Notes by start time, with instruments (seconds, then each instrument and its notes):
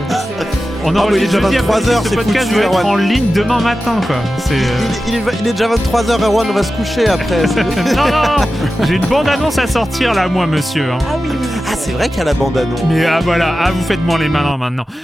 Already playing: clean electric guitar C3 G3, steel-string acoustic guitar C4 E4 C5, upright piano E4 G4 C5
0.08 fingered electric bass G2, steel-string acoustic guitar G3 C4 E4, tenor saxophone A3, snare, ride
0.12 steel-string acoustic guitar C5
0.19 tambourine
0.32 tenor saxophone G3, clean electric guitar C4
0.41 tambourine
0.52 fingered electric bass C2, steel-string acoustic guitar C3 E3 G3 C4 E4 C5, tenor saxophone E3, kick, ride, tambourine
0.74 clean electric guitar G3, tambourine
0.79 tenor saxophone D3
0.85 tambourine
0.96 tenor saxophone E3, steel-string acoustic guitar G3 C4 E4 C5, snare, ride, tambourine
1.07 tambourine
1.17 clean electric guitar C4, tambourine
1.40 fingered electric bass C2, steel-string acoustic guitar G3 C4 E4, snare, ride
1.44 steel-string acoustic guitar C5
1.51 tambourine
1.63 clean electric guitar C4
1.74 tambourine
1.83 fingered electric bass A#1, steel-string acoustic guitar A#2 D3 G3 D4 A#4, upright piano D4 G4 A#4, kick, ride, tambourine
2.06 clean electric guitar G3, ride, tambourine
2.19 tambourine
2.28 steel-string acoustic guitar G3 D4 F4 A#4, snare, ride
2.40 tambourine
2.48 tenor saxophone C4, clean electric guitar D4, tambourine
2.71 fingered electric bass E2, steel-string acoustic guitar G3 D4 F4 A#4, tenor saxophone F4, snare, ride
2.84 tambourine
2.92 steel-string acoustic guitar G3 D4 F4 A#4
3.06 tambourine
3.14 fingered electric bass A1, steel-string acoustic guitar A2 E3 G3 C4 E4, upright piano C4 G4 A4, kick, ride, tambourine
3.18 steel-string acoustic guitar A4
3.37 clean electric guitar G3, tenor saxophone D#4
3.48 tambourine
3.59 steel-string acoustic guitar G3 C4 E4 A4, snare, ride
3.64 tenor saxophone A#3
3.80 steel-string acoustic guitar G3 C4 E4 A4, tenor saxophone A#3, tambourine
4.01 fingered electric bass E2, steel-string acoustic guitar G3 C4 E4 A4, snare, ride
4.07 tenor saxophone C4
4.14 tambourine
4.24 clean electric guitar C4, snare, tambourine
4.38 snare
4.45 fingered electric bass C2, steel-string acoustic guitar C3 E3 G3 C4 E4, upright piano E4 G4 C5, kick, tambourine, splash, crash
4.49 steel-string acoustic guitar C5
4.68 clean electric guitar G3, ride, tambourine
4.79 tambourine
4.90 steel-string acoustic guitar G3 C4 E4 C5, snare, ride, tambourine
5.01 tambourine
5.11 clean electric guitar C4, tambourine
5.32 fingered electric bass G2, steel-string acoustic guitar G3 C4 E4 C5, snare, ride
5.44 tambourine
5.55 clean electric guitar C4
5.67 tambourine
5.76 fingered electric bass C2, steel-string acoustic guitar C3 E3 G3 C4 E4, kick, ride, tambourine
5.80 steel-string acoustic guitar C5
5.98 clean electric guitar G3, tambourine
6.08 tambourine
6.18 steel-string acoustic guitar G3 C4, snare, ride, tambourine
6.23 steel-string acoustic guitar E4 C5
6.40 clean electric guitar C4, tenor saxophone C4, tambourine
6.62 fingered electric bass C2, steel-string acoustic guitar G3, tenor saxophone D#4, clean electric guitar E4, snare, ride
6.66 steel-string acoustic guitar C4 C5
6.85 clean electric guitar C4, upright piano E4 G4 A#4
6.95 tambourine
7.06 fingered electric bass A#1, steel-string acoustic guitar A#2 D3 G3 D4 F4, upright piano D4 G4 A#4, kick, ride, tambourine
7.10 steel-string acoustic guitar A#4
7.27 clean electric guitar G3, tenor saxophone F4, ride, tambourine
7.39 tambourine
7.50 steel-string acoustic guitar G3 D4, tenor saxophone A#3, clean electric guitar F4, snare, ride, tambourine
7.54 steel-string acoustic guitar F4 A#4
7.61 tambourine
7.71 clean electric guitar D4, upright piano D4 G4 A#4, tambourine
7.77 tenor saxophone A#3
7.94 fingered electric bass A#1, steel-string acoustic guitar G3 D4 F4, tenor saxophone A#3, snare, ride
7.99 steel-string acoustic guitar A#4
8.03 tambourine
8.16 clean electric guitar D4
8.26 tambourine
8.37 fingered electric bass A1, steel-string acoustic guitar A2 E3 G3 C4 E4 A4, upright piano C4 G4 A4, kick, snare, tambourine
8.53 snare
8.59 clean electric guitar G3
8.70 tambourine
8.81 steel-string acoustic guitar G3 C4 E4 A4, high tom
8.95 mid tom
9.02 clean electric guitar C4, upright piano C4 G4 A4, tambourine
9.14 tambourine
9.24 fingered electric bass E2, steel-string acoustic guitar G3 C4 E4 A4, mid tom
9.36 tambourine
9.40 floor tom
9.45 steel-string acoustic guitar G3 C4 E4 A4, tambourine
9.55 floor tom
9.66 fingered electric bass C2, steel-string acoustic guitar C3 E3 G3 C4 E4 C5, kick, closed hi-hat
9.92 clean electric guitar G3, tenor saxophone E4
10.12 steel-string acoustic guitar G3 C4 E4 C5, tenor saxophone D4, closed hi-hat
10.33 steel-string acoustic guitar G3 C4 E4 C5
10.55 fingered electric bass G2, steel-string acoustic guitar G3 C4 E4, tenor saxophone C4, snare, closed hi-hat
10.59 steel-string acoustic guitar C5
10.77 steel-string acoustic guitar G3 C4 E4 C5, tenor saxophone E4
11.00 fingered electric bass C2, steel-string acoustic guitar C3 E3 G3 C4 E4 C5, kick, closed hi-hat
11.24 clean electric guitar G3
11.41 steel-string acoustic guitar G3 C4 E4 C5, closed hi-hat
11.68 clean electric guitar C4
11.86 fingered electric bass C2, steel-string acoustic guitar G3 C4 E4 C5, snare, closed hi-hat
12.12 steel-string acoustic guitar G3 C4 E4 C5
12.32 fingered electric bass A#1, steel-string acoustic guitar A#2 D3 G3 D4 F4 A#4, kick, closed hi-hat
12.54 clean electric guitar G3, tenor saxophone F4
12.77 steel-string acoustic guitar G3 D4 F4 A#4, tenor saxophone G4, closed hi-hat
12.98 clean electric guitar D4, tenor saxophone G4
13.19 fingered electric bass A#1, steel-string acoustic guitar G3 D4, clean electric guitar F4, tenor saxophone F4, snare, closed hi-hat
13.24 steel-string acoustic guitar F4 A#4
13.43 clean electric guitar D4
13.56 tenor saxophone E4
13.65 fingered electric bass A1, steel-string acoustic guitar A2 E3 G3 C4 E4 A4, kick, closed hi-hat
13.88 clean electric guitar G3, tenor saxophone C4
14.10 steel-string acoustic guitar G3 C4 E4 A4, tenor saxophone E4, closed hi-hat
14.32 fingered electric bass E2, steel-string acoustic guitar G3 C4 E4 A4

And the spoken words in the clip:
Oui, vrai. On Ah, bah, enregistre déjà jeudi 23 après-midi. Ce podcast doit être Erwan. en ligne demain matin, quoi. C'est. Il, euh, il- il est, il est déjà 23h, Erwan, on va se coucher après. non, non, non. J'ai une bande-annonce à sortir là, moi, monsieur. hein. Ah oui, oui, oui. Ah, c'est vrai qu'il y a la bande-annonce. Mais ah voilà, ah vous faites moins les malins maintenant.